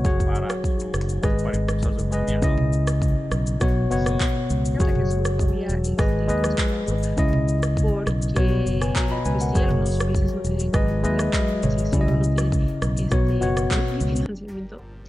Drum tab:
HH |----------------|----------------|----------------|----------------|
SH |xxxxxxxxxxxxxxxx|x-xxx-xxx-xxx-xx|x-xxx-xxx-xxx-xx|x-xxx-xxx-xxx-xx|
CP |----------------|------------x---|------------x---|------------x---|
SD |---r--r-r--r----|---r--r-r--r----|---r----r--r----|---r--r-r--r----|
T2 |----------------|-o--------------|-o--------------|-o--------------|
BD |oo--o---o---o---|o---o---o---o---|o---o---o---o---|o---o---o---o---|

HH |--o-------------|----------------|
SH |x-xxx-xxx-xxx-xx|x-xxx-xxx-xxx-xx|
CP |------------x---|------------x---|
SD |---r----r--r----|---r--r-r--r----|
T2 |-o------------o-|-o--------------|
BD |o---o---o---o---|o---o---o---o---|